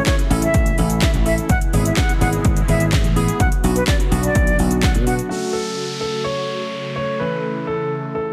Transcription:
Already playing: C#3 E3 A3 C#4 E4 A4
0.06 C#5, kick, snare, clap, closed hi-hat, shaker
0.19 closed hi-hat, shaker
0.30 A1 C#4 E4 A4, open hi-hat, shaker
0.42 E5, closed hi-hat, shaker
0.54 A1, kick, closed hi-hat, shaker
0.66 closed hi-hat, shaker
0.78 A1 C#4 E4 A4, open hi-hat, shaker
0.90 closed hi-hat, shaker
1.02 E5, kick, snare, clap, closed hi-hat, shaker
1.14 A1, closed hi-hat, shaker
1.25 C#4 E4 A4 E5, open hi-hat, shaker
1.38 closed hi-hat, shaker
1.49 G#1 B2 E3 G#3 F#5, kick, closed hi-hat, shaker
1.61 closed hi-hat, shaker
1.73 G#1 B3 E4 G#4, open hi-hat, shaker
1.85 E5, closed hi-hat, shaker
1.97 F#5, kick, snare, clap, closed hi-hat, shaker
2.09 closed hi-hat, shaker
2.21 G#1 B3 E4 G#4 F#5, open hi-hat, shaker
2.33 closed hi-hat, shaker
2.45 G#1, kick, closed hi-hat, shaker
2.57 closed hi-hat, shaker
2.68 G#1 B3 E4 G#4 E5, open hi-hat, shaker
2.80 closed hi-hat, shaker
2.92 kick, snare, clap, closed hi-hat, shaker
3.04 A1, closed hi-hat, shaker
3.16 B3 E4 G#4, open hi-hat, shaker
3.28 closed hi-hat, shaker
3.40 B1 D3 F#3 B3 F#4 F#5, kick, closed hi-hat, shaker
3.52 closed hi-hat, shaker
3.64 B1 B3 D4 F#4, open hi-hat, shaker
3.76 B4, closed hi-hat, shaker
3.87 D5, kick, snare, clap, closed hi-hat, shaker
4.00 closed hi-hat, shaker
4.11 B1 B3 D4 F#4, open hi-hat, shaker
4.23 D5, closed hi-hat, shaker
4.35 B1, kick, closed hi-hat, shaker
4.47 closed hi-hat, shaker
4.59 B1 B3 D4 F#4, open hi-hat, shaker
4.71 closed hi-hat, shaker
4.83 F#5, kick, snare, clap, closed hi-hat, shaker
4.95 B2, closed hi-hat, shaker
5.06 B3 D4 F#4 F#5, open hi-hat, shaker
5.19 closed hi-hat, shaker
5.29 C#3 F#3 A3 C#4 F#4 A4, downlifter
5.53 A4
6.01 A4
6.24 C#5
6.96 C#5
7.20 E3 A3 C#4 E4 A4 B4
7.67 A4
8.15 A4

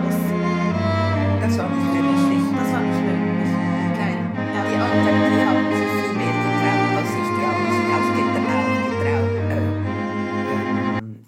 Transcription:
Already playing: F2 G#3 A#3 C4
0.28 G#3 F4
0.71 G2 G3 A#3 E4
1.16 D4
1.39 A#3
1.61 G#2 F3 C#4
2.07 G3
2.53 F3 G#3 C4
3.45 C4
3.90 A#3
4.34 G#2 G#3 C4 D#4
5.25 C4
5.71 G#3 G#4
6.15 A#2 F3 D4 G4
7.04 G#2 A#3 F4
7.08 G#3
7.52 A#3
8.00 C4
8.45 C5
8.91 G2 A#3 A#4
9.39 D#4
9.85 G#2 G#3 C4 F4
10.80 C4

